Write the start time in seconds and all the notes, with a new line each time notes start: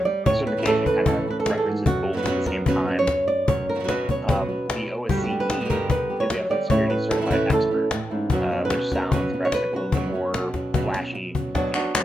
0.05 G3 D5
0.25 A2 C#5, muted nylon-string guitar stroke, cajon bass
0.46 B4, cajon slap
0.57 E3 A3 C#4 E4
0.62 E3 A3 C#4 E4, cajon slap
0.66 A2 E3 A3 C#4 E4 A4
0.86 A3 C#4 E4 B4, cajon bass
1.06 A2 E3 A3 C#4 E4 A4, cajon bass
1.27 A3 C#4 E4 B4
1.40 A4
1.46 A2 G#4, muted nylon-string guitar stroke, cajon slap
1.58 A4
1.66 G#2
1.86 F#2 F#4, muted nylon-string guitar stroke, cajon bass
2.13 B2 F#3 B3 C#4 F#4 B4
2.18 B2 F#3 B3 C#4 F#4
2.23 B2 F#3 B3 C#4 F#4, cajon slap
2.27 F#2 B2 F#3 B3 C#4 F#4
2.46 F#3 B3 C#4 F#4 A#4, cajon bass, cajon slap
2.66 F#2 B2 F#3 B3 C#4 F#4 B4, cajon bass
2.88 F#3 B3 C#4 F#4
2.99 C#5
3.07 muted nylon-string guitar stroke, cajon bass, cajon slap
3.28 D5
3.48 F#2 C#5, muted nylon-string guitar stroke, cajon bass
3.68 A#4, cajon slap
3.75 B2 F#3 B3 C#4 F#4
3.79 B2 F#3 B3 C#4 F#4
3.84 B2 F#3 B3 C#4 F#4
3.88 F#2 B2 F#3 B3 C#4 F#4 B4, cajon slap
4.09 F#3 B3 C#4 F#4 C#5, cajon bass
4.29 F#2 B2 F#3 B3 C#4 F#4 B4, cajon bass
4.48 F#3 B3 C#4 F#4
4.69 muted nylon-string guitar stroke, cajon slap
5.09 G2 B2 D3 G3 B3 G4, cajon bass
5.17 F#4
5.24 G4
5.30 D3 G3 B3 D4 G4
5.40 B4
5.50 D3 G3 B3 G4, cajon slap
5.61 B2 D3 G3 B3 G4
5.65 B2 D3 G3 B3 G4
5.69 G2 B2 D3 G3 B3 G4 A#4, cajon bass
5.89 D3 G3 B3 G4 B4, cajon bass
6.10 D3 G3 B3 G4
6.20 C#5
6.29 F#3, muted nylon-string guitar stroke, cajon slap
6.49 D3 G3 B3 G4 D5, cajon slap
6.70 A2 E3 A3 C#4 E4 C#5, cajon bass
6.90 A3 C#4 E4 B4, cajon slap
7.10 E3 A3 C#4 E4 A4, cajon slap
7.17 E3 A3 C#4 E4
7.21 E3 A3 C#4 E4
7.25 E3 A3 C#4 E4
7.30 A2 E3 A3 C#4 E4 B4, cajon bass
7.50 E3 A3 C#4 E4 A4, cajon bass
7.71 A3 C#4 E4
7.91 A2, muted nylon-string guitar stroke, cajon slap
8.11 G#2 A3 C#4 E4
8.30 F#2 B2 F#3 B3 C#4 F#4, cajon bass
8.51 F#3 B3 C#4 F#4
8.65 B4
8.70 B2, muted nylon-string guitar stroke, cajon slap
8.92 F#3 B3 C#4 F#4 A#4, cajon bass, cajon slap
9.12 F#2 B2 F#3 B3 C#4 F#4 B4, cajon bass
9.33 F#3 B3 C#4 F#4
9.45 C#5
9.52 B4, muted nylon-string guitar stroke, cajon slap
9.73 F#3 B3 C#4 F#4
9.92 F#2 B2 F#3 B3 C#4 F#4, cajon bass
10.13 F#3 B3 C#4 F#4, cajon slap
10.33 B2, muted nylon-string guitar stroke, cajon slap
10.54 F#3 B3 C#4 F#4, cajon bass, cajon slap
10.74 F#2 B2 F#3 B3 C#4 F#4, cajon bass
10.94 F#3 B3 C#4 F#4, cajon slap
11.15 muted nylon-string guitar stroke
11.35 F#3 B3 C#4 F#4, cajon bass
11.55 B2 F#3 B3 D4 F#4, cajon bass, cajon slap
11.74 B3 D4 F#4, clap
11.95 F#3 B3 D4 F#4, cajon slap, clap